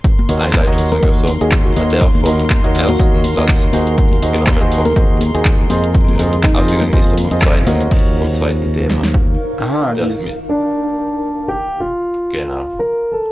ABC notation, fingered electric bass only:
X:1
M:4/4
L:1/16
Q:"Swing 16ths" 1/4=122
K:Ebdor
V:1 name="Fingered electric bass" clef=bass
z2 E,,3 E,,3 E,,3 E,,3 E,,2- | E,,2 E,,3 E,,3 E,,3 E,,3 E,,2- | E,,2 E,,3 E,,3 E,,3 E,,3 F,,2- | F,,2 F,,3 F,,3 F,,3 F,,3 E,,2 |
E,,12 z4 | z16 |]